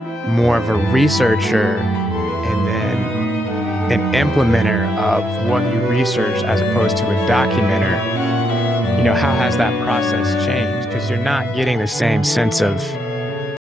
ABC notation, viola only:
X:1
M:4/4
L:1/16
Q:1/4=88
K:Em
V:1 name="Viola"
E C D E4- E F2 E6 | ^D4 D4 E8 | D E F G F4 E8 | ^C2 B,2 ^A,4 D8 |
z16 |]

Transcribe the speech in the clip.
more of a researcher and then an implementer of what you research as opposed to a documenter you know how has that process changed? Because you're not getting the same sense of